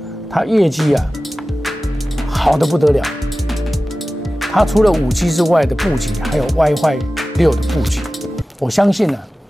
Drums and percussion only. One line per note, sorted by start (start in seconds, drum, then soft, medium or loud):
0.80 snare medium
0.90 mid tom medium
0.97 kick loud
0.97 closed hi-hat medium
1.15 closed hi-hat soft
1.25 tambourine medium
1.32 closed hi-hat medium
1.49 kick medium
1.66 clap loud
1.66 closed hi-hat medium
1.83 closed hi-hat soft
2.01 closed hi-hat medium
2.11 tambourine soft
2.18 snare medium
2.18 closed hi-hat soft
2.35 kick loud
2.35 closed hi-hat medium
2.45 snare medium
2.52 closed hi-hat soft
2.63 tambourine medium
2.64 tambourine soft
2.68 closed hi-hat medium
2.68 tambourine soft
2.87 kick loud
3.05 clap loud
3.05 closed hi-hat medium
3.22 closed hi-hat soft
3.32 tambourine medium
3.39 closed hi-hat medium
3.49 snare medium
3.56 closed hi-hat soft
3.56 tambourine soft
3.66 snare soft
3.73 kick loud
3.73 closed hi-hat medium
3.91 closed hi-hat soft
4.01 tambourine medium
4.08 closed hi-hat medium
4.25 kick medium
4.42 clap loud
4.42 closed hi-hat medium
4.60 closed hi-hat soft
4.77 closed hi-hat medium
4.87 tambourine soft
4.94 snare medium
4.94 closed hi-hat soft
5.11 kick loud
5.11 closed hi-hat medium
5.21 snare medium
5.28 closed hi-hat soft
5.38 tambourine medium
5.46 closed hi-hat medium
5.63 kick loud
5.80 clap loud
5.80 closed hi-hat medium
5.97 closed hi-hat soft
6.08 tambourine medium
6.15 closed hi-hat medium
6.25 snare medium
6.32 closed hi-hat soft
6.32 tambourine soft
6.42 snare soft
6.49 kick loud
6.49 closed hi-hat medium
6.66 closed hi-hat soft
6.77 tambourine medium
6.84 closed hi-hat medium
7.01 kick medium
7.18 clap loud
7.18 closed hi-hat medium
7.35 closed hi-hat soft
7.52 closed hi-hat medium
7.63 tambourine soft
7.69 snare soft
7.69 closed hi-hat soft
7.87 kick loud
7.87 closed hi-hat medium
7.97 snare medium
8.04 closed hi-hat soft
8.14 tambourine medium
8.21 closed hi-hat medium
8.38 kick loud